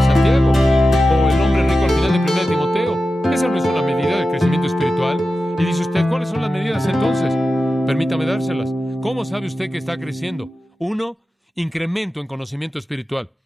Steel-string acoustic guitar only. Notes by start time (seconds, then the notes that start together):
Already playing: C3 C4 G4
0.15 E4
0.55 G4
0.92 G3 C4
1.31 E4
1.69 G4
1.89 A4
2.08 F3 G4
2.27 A4
2.48 A4
2.86 A4
3.24 C4 F4
3.64 A4
4.03 A4
4.41 F3 A4
4.81 A4
5.19 A4
5.57 F3
5.96 E3
6.35 D3
6.74 C3
6.84 G3
6.93 C4
7.04 E4
7.14 G4